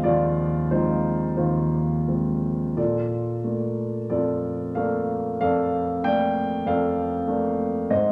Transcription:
Already playing: D#2 F3 G#3 C4 C5 D#5 F5
0.04 D#2 F4 D5
0.71 F3 G#3 C4 D#4 F4 C5
1.37 D#2 D#4 F4 C5
2.08 F3 G#3 C4
2.77 A#2 F4 A4 D5
3.44 A3 A#3 D4
4.10 F2 F4 A4 D5
4.75 A3 A#3 D4 A4 D5 F5
5.41 F2 A4 D5 F5
6.04 A3 A#3 D4 D5 G5
6.66 F2 A4 D5 F5
7.28 A3 A#3 D4
7.90 G#2 C5 D#5

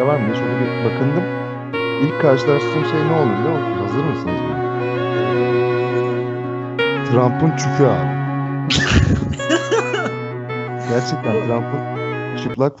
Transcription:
Already playing: B2 B3 C#4 G#4 C#5
0.10 F#4
0.28 B3 B4
0.45 F#4
0.63 C#4 A#4
0.82 F#4
1.00 B3 B4
1.19 F#4
1.37 C#4
1.55 G#4
1.73 A#2 C#4 F4 A#4
1.91 G#4
2.09 C#4 B4
2.27 G#4
2.46 C#4 A#4
2.64 G#4
2.82 C#4 G#4
3.00 G#4
3.08 F#4
3.18 C#4
3.37 G#4
3.54 C#4 F4
3.73 G#4
3.90 C#4 G#4
4.09 G#4
4.26 B2 B3 D#4 F#4
4.45 F#4
4.53 F#4
4.63 C#4
4.80 F#4 B4
4.97 B3 C#5
5.17 F#4
5.34 B3 B4
5.53 F#4 B4
5.71 C#4
5.89 F#4
6.07 B3
6.26 F#4
6.44 C#4
6.62 G#4
6.78 C#3 B3 C#4 A#4
6.97 F#4 G#4
7.15 C#4 F#4
7.34 F#4
7.52 B3
7.71 F#4
7.90 B3
8.08 F#4
8.27 C#4
8.45 F#4
8.64 B3
8.83 F#4
9.02 C#4
9.20 G#4
9.38 B2 B3 C#5
9.57 F#4
9.75 B3 B4
9.93 G#4 A4
10.12 B3
10.31 F#4
10.49 B3 A4
10.68 F#4
10.86 B3 F#4
11.04 F#4
11.23 B3 D#4
11.41 F#4
11.58 D#4 F#4
11.77 F#4
11.95 B3 A4
12.13 F#4 G#4
12.32 B3
12.49 G#4 A4

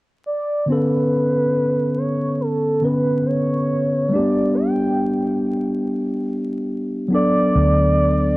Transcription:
0.26 D5
0.66 D3 B3 B4
0.70 C#4 A4
1.98 C#5
2.41 A4
2.82 D3 B3 C#4 B4
3.26 C#5
4.09 G3 A3 D5
4.13 D4 G4
4.18 B3
4.55 G5
7.08 F#3 B3
7.12 D4 A4 D5
7.55 D2

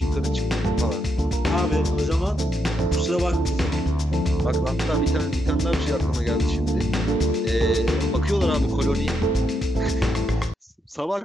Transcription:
Already playing: D2 G3 A#3 D4 F4 A4
0.12 shaker
0.23 G3 A#3 D4 F4 A4, shaker
0.38 A1, open hi-hat, shaker
0.51 snare, open hi-hat, shaker
0.63 G3 A#3 D4 F4 A4, mid tom, shaker
0.78 D2, open hi-hat, shaker
0.92 open hi-hat, shaker
1.04 kick, open hi-hat, shaker
1.17 D2 G3 A#3 D4 F4 A4, shaker
1.30 G3 A#3 D4 F4 A#4, kick, open hi-hat, shaker
1.44 D2 G3 A#3 D4 F4 A4, snare, mid tom, open hi-hat, shaker
1.58 open hi-hat, shaker
1.71 D2 G3 A#3 D4 F4 A4, shaker
1.85 kick, shaker
1.98 open hi-hat, shaker
2.11 D2, kick, open hi-hat, shaker
2.26 shaker
2.37 F3 C4 D4 E4 A4, shaker
2.52 A1, open hi-hat, shaker
2.65 snare, open hi-hat, shaker
2.77 F3 C4 D4 E4 A4, mid tom, shaker
2.91 D2, open hi-hat, shaker
3.06 open hi-hat, shaker
3.18 kick, open hi-hat, shaker
3.31 D2 F3 C4 D4 E4 A4, shaker
3.45 kick, open hi-hat, shaker
3.59 D2, snare, mid tom, open hi-hat, shaker
3.71 F3 C4 D4 E4 A4, open hi-hat, shaker
3.86 D2, shaker
4.00 shaker
4.11 F3 C4 D4 E4 A4, open hi-hat, shaker
4.26 D2, kick, open hi-hat, shaker
4.40 mid tom, shaker
4.52 F3 C4 D4 E4 A4, shaker
4.66 A1, open hi-hat, shaker
4.79 snare, open hi-hat, shaker
4.92 F3 C4 D4 E4 A4, shaker
5.06 D2, open hi-hat, shaker
5.20 mid tom, open hi-hat, shaker
5.33 kick, open hi-hat, shaker
5.46 D2 F3 C4 D4 E4 A4, shaker
5.59 kick, open hi-hat, shaker
5.73 D2, snare, open hi-hat, shaker
5.86 F3 C4 D4 E4 A4, open hi-hat, shaker
6.00 D2, mid tom, shaker
6.13 kick, shaker
6.27 G3 A#3 D4 F4 A4, open hi-hat, shaker
6.40 D2, kick, open hi-hat, shaker
6.54 shaker
6.66 G3 A#3 D4 F4 A4, shaker
6.80 A1, mid tom, open hi-hat, shaker
6.93 snare, open hi-hat, shaker
7.06 G3 A#3 D4 F4 A4, shaker
7.20 D2, open hi-hat, shaker
7.34 open hi-hat, shaker
7.47 kick, open hi-hat, shaker
7.60 D2 G3 A#3 D4 F4 A4, mid tom, shaker
7.74 kick, open hi-hat, shaker
7.88 D2, snare, open hi-hat, shaker
8.00 G3 A#3 D4 F4 A4, open hi-hat, shaker
8.15 D2, shaker
8.28 shaker
8.40 G3 A3 C4 E4 A4, mid tom, open hi-hat, shaker
8.54 A1, kick, open hi-hat, shaker
8.69 shaker
8.80 G3 A3 C4 E4 A4, open hi-hat, shaker
8.95 E1, open hi-hat, shaker
9.08 snare, open hi-hat, shaker
9.21 G3 A3 C4 E4 A4, mid tom, shaker
9.35 A1, open hi-hat, shaker
9.49 open hi-hat, shaker
9.61 kick, open hi-hat, shaker
9.74 A1 G3 A3 C4 E4 A4, shaker
9.88 kick, open hi-hat, shaker
10.02 A1, snare, mid tom, open hi-hat, shaker
10.14 G3 A3 C4 E4 A4, cross-stick, open hi-hat, shaker
10.28 A1, cross-stick, shaker
10.42 kick, cross-stick, shaker

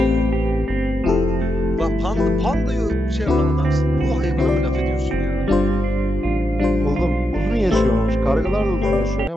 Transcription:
Already playing: A1 A3 C4 G4 B4
0.32 G4
0.68 G1 C4
1.04 F1 F3 E4 G4
1.09 A4
1.41 A3
1.78 G1 E4
2.15 F3 A3 E4 G4
2.20 B4
2.53 A1 E4
2.90 C2 A3
3.26 D2 D3 C4 E4 F#4
3.31 B4
3.65 C4
4.01 C2 F#4
4.37 D3 C4 E4 F#4
4.42 C5
4.49 D5
4.75 F#4
5.11 F#1 C4
5.48 G1 G3 D4 F4
5.52 C5
5.84 D4
6.23 A1 F4
6.60 G3 D4 F4
6.64 C5
6.96 B1 F4
7.34 G1 D4
7.71 A1 A3 G4 B4
7.75 C5
8.08 C4
8.45 G1 G4
8.81 A3 C4 G4 B4
8.86 C#5
8.93 D5
9.19 G4

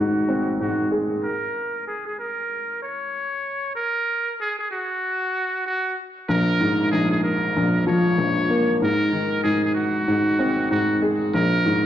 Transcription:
Already playing: G#2 D#3 F#4
0.29 C4
0.60 G#2 F#4
0.91 G#4
1.24 A#4
1.88 G#4
2.06 G#4
2.19 A#4
2.83 C#5
3.76 A#4
4.41 G#4
4.59 G#4
4.71 F#4
5.66 F#4
6.29 A#1 A#4
6.61 G#2
6.91 A#1 G#4
7.11 G#4
7.24 A#4
7.57 A#1
7.87 F3 C#5
8.18 A#1
8.50 A#3
8.82 G#2 A#4
9.13 D#3
9.43 G#2 G#4
9.65 G#4
9.74 F#4
10.08 G#2
10.39 C4
10.71 G#2 F#4
11.02 G#4
11.34 A#1 A#4
11.65 G#2

